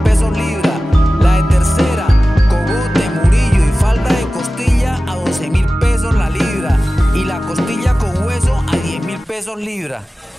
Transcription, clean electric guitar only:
\new Staff \with { instrumentName = "Clean electric guitar" } { \clef bass \time 4/4 \key f \minor \tempo 4 = 104 <ees g des' fes'>8 <ees g des' fes'>16 <g des' fes'>16 <ees g des' fes'>8 <ees g des' fes'>16 <g des' fes'>16 <ees g des' fes'>16 <g des' fes'>8 <g des' fes'>16 <ees g des' fes'>16 <g des' fes'>16 <ees g c' ees'>8 | <aes, ees g c' ees'>8 <ees g c' ees'>16 <g c' ees'>16 <aes, ees g c' ees'>8 <ees g c' ees'>16 <g c' ees'>16 <c g bes e'>16 <g bes e'>8 <g bes e'>16 <c g bes e'>16 <g bes e'>16 <c g bes e'>8 | <f, c ees aes ees'>8 <c ees aes ees'>8 <f, c ees aes ees'>8 <c ees aes ees'>16 <ees aes ees'>8. <c ees aes ees'>16 <ees aes ees'>16 <f, c ees aes ees'>8 <c ees aes ees'>16 <ees aes ees'>16 | <f, c ees aes ees'>8 <c ees aes ees'>8 <f, c ees aes ees'>8 <c ees aes ees'>16 <ees aes ees'>8. <c ees aes ees'>16 <ees aes ees'>16 <f, c ees aes ees'>8 <c ees aes ees'>16 <ees aes ees'>16 | }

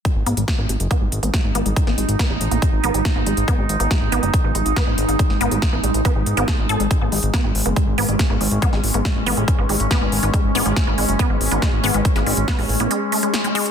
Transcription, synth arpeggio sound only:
\new Staff \with { instrumentName = "Synth arpeggio sound" } { \clef bass \time 4/4 \key gis \phrygian \tempo 4 = 140 gis16 r16 b16 gis16 r16 b16 gis16 r16 b16 gis16 r16 b16 gis16 r16 b16 gis16 | r16 b16 gis16 r16 b16 gis16 r16 b16 gis16 r16 b16 gis16 r16 b16 gis16 r16 | b16 gis16 r16 b16 gis16 r16 b16 gis16 r16 b16 gis16 r16 b16 gis16 r16 b16 | gis16 r16 b16 gis16 r16 b16 gis16 r16 b16 gis16 r16 b16 a'16 r16 a'16 gis16 |
r16 b16 gis16 r16 b16 gis16 r16 b16 gis16 r16 b16 gis16 r16 b16 gis16 r16 | b16 gis16 r16 b16 gis16 r16 b16 gis16 r16 b16 gis16 r16 b16 gis16 r16 b16 | gis16 r16 b16 gis16 r16 b16 gis16 r16 b16 gis16 r16 b16 gis16 r16 b16 gis16 | r16 b16 gis16 r16 b16 gis16 r16 b16 gis16 r16 a16 gis16 r16 gis16 gis16 r16 | }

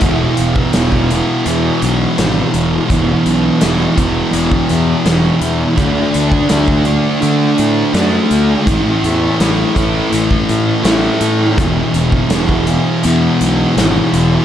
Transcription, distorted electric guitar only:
\new Staff \with { instrumentName = "Distorted electric guitar" } { \clef bass \time 4/4 \key e \mixolydian \tempo 4 = 83 <e, b, e>4 <e, b, e>8 <b, e>8 <e, b, e>4 <e, b, e>4 | <e, b, e>4 <e, b, e>8 <b, e>8 <e, b, e>4 <e, b, e>4 | <d a d'>4 <d a d'>8 <a d'>8 <d a d'>4 <d a d'>4 | <a, e a>4 <a, e a>8 <e a>8 <a, e a>4 <a, e a>4 |
<e, b, e>4 <e, b, e>8 <b, e>8 <e, b, e>4 <e, b, e>4 | }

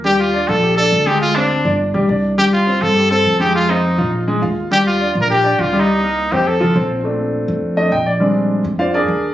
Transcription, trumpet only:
\new Staff \with { instrumentName = "Trumpet" } { \time 4/4 \key bes \major \tempo 4 = 206 g'8 f'4 a'4 a'4 g'8 | f'8 d'4. r2 | g'8 f'4 a'4 a'4 g'8 | f'8 ees'4. r2 |
g'8 f'8~ \tuplet 3/2 { f'8. r16 bes'8 } g'4 \tuplet 3/2 { f'4 ees'8~ } | ees'4. g'8 a'4. r8 | r1 | r1 | }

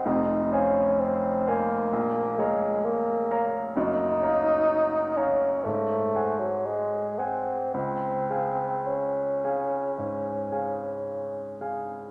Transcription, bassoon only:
\new Staff \with { instrumentName = "Bassoon" } { \time 4/4 \key des \major \tempo 4 = 61 ees'8 des'8 c'8 bes4 aes8 bes8. r16 | ees'4. des'8 a8. ges16 aes8 c'8 | c'4 des'2~ des'8 r8 | }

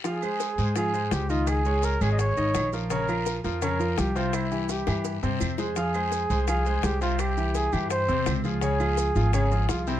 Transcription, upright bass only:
\new Staff \with { instrumentName = "Upright bass" } { \clef bass \time 4/4 \key f \minor \tempo 4 = 168 r4. aes,4. des,4~ | des,4. aes,,4 aes,,8 bes,,4~ | bes,,4. f,4. c,4~ | c,4. g,4 g,8 f,4~ |
f,4. c,4. c,4~ | c,4. g,4 e,8 des,4~ | des,4. aes,,4. c,4 | }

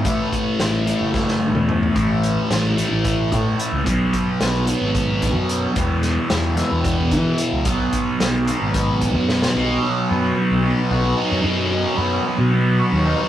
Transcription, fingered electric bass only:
\new Staff \with { instrumentName = "Fingered electric bass" } { \clef bass \time 7/8 \key b \mixolydian \tempo 4 = 111 a,,8 r8 a,,8. fis,,4 e,8. | a,,4 a,,8. a,,8. a,8 r16 cis,16 | b,,8 r8 b,,8. gis,,4 fis,8. | e,4 e,8. e,8. e8 r16 cis,16 |
b,,8 r8 b,,8. gis,,4 fis,8. | b,,8 r8 fis,8 r16 b,,8 r16 b,,8 r16 fis,16 | fis,4 fis,8 r16 b,4 dis,8 r16 | }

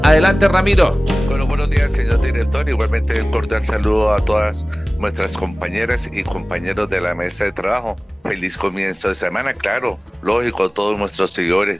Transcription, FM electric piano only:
\new Staff \with { instrumentName = "FM electric piano" } { \time 6/8 \key f \minor \tempo 4. = 58 << { f'16 r2 r8. | r2. | r2 ees''8 bes''8 | r4. r16 <ees'' aes''>16 <c'' f''>16 <bes' ees''>16 <g' c''>16 <f' bes'>16~ |
<f' bes'>16 r4. r16 f''8 aes''8 | } \\ { <g aes c' ees' g' bes'>4. <aes c' ees' g' bes'>4. | <aes des' ees' f' b' c''>4. <aes des' ees' f' g' aes'>4. | <g des' ees' f' bes'>4. <ges g des' ees' f' bes'>4. | <aes c' ees' f' bes'>4. r4. |
<aes c' ees' g' bes'>4. <g aes c' ees' g' c''>4. | } >> }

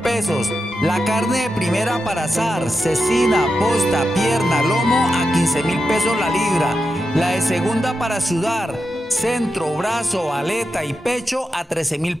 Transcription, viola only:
\new Staff \with { instrumentName = "Viola" } { \time 6/8 \key a \minor \tempo 4. = 86 r8 eis'8 eis'8 r8 eis'8 eis'8 | r8 e'8 e'8 r8 e'8 e'8 | fis'4. d'4. | e'8. d'8. c'4. |
d'4. d'4. | c'2~ c'8 r8 | r4 c'8 r4 c'8 | r4 b8 r4 b8 | }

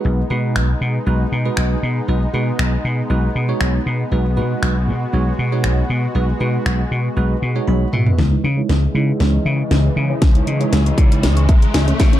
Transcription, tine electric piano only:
\new Staff \with { instrumentName = "Tine electric piano" } { \time 4/4 \key cis \minor \tempo 4 = 118 << { r1 | r1 | r1 | r2. b''8 e''8 |
r1 | r2 r8 ais''8 gis''8 fis''8 | } \\ { <gis dis' fis' b'>16 r16 <gis dis' fis' b'>8. r8. <gis dis' fis' b'>16 r8 <gis dis' fis' b'>8 r8. | <gis dis' fis' b'>16 r16 <gis dis' fis' b'>8. r8. <gis dis' fis' b'>16 r8 <gis dis' fis' cis''>8 r8. | <gis dis' fis' b'>16 r16 <gis dis' fis' b'>8. r8. <gis dis' fis' cis''>16 r8 <gis dis' fis' cis''>8 r8. | <gis dis' fis' b'>16 r16 <gis dis' fis' b'>8. r8. <gis dis' fis' b'>16 r8 <gis dis' fis' cis''>8 r8. |
<e' cis''>16 <gis dis' e' b'>16 r16 <gis dis' e' cis''>16 r8 <gis dis' e' cis''>4 r4. | <e' b'>16 <gis dis' e' cis''>16 r16 <gis dis' e' cis''>16 r8 <gis dis' e' cis''>4 r4. | } >> }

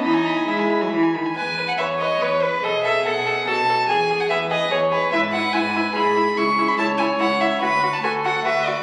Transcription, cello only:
\new Staff \with { instrumentName = "Cello" } { \clef bass \time 3/4 \key e \major \tempo 4 = 144 dis'4 e'4 r4 | e,4 e,4 e,4 | b,4 b,4 b,4 | e,4 e,4 e,4 |
gis,4 gis,4 gis,4 | \key cis \phrygian cis,4 cis,4 cis,4 | d,4 d,4 d,4 | }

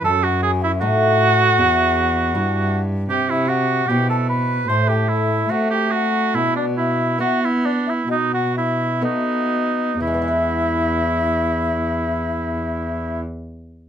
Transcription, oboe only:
\new Staff \with { instrumentName = "Oboe" } { \time 4/4 \key b \phrygian \tempo 4 = 71 a'16 fis'16 gis'16 e'16 fis'2~ fis'8. r16 | g'16 e'16 fis'8 g'16 a'16 b'8 c''16 g'16 e'8 fis'16 g'16 fis'8 | e'16 d'16 e'8 fis'16 e'16 d'16 e'16 dis'16 fis'16 e'8 dis'4 | e'1 | }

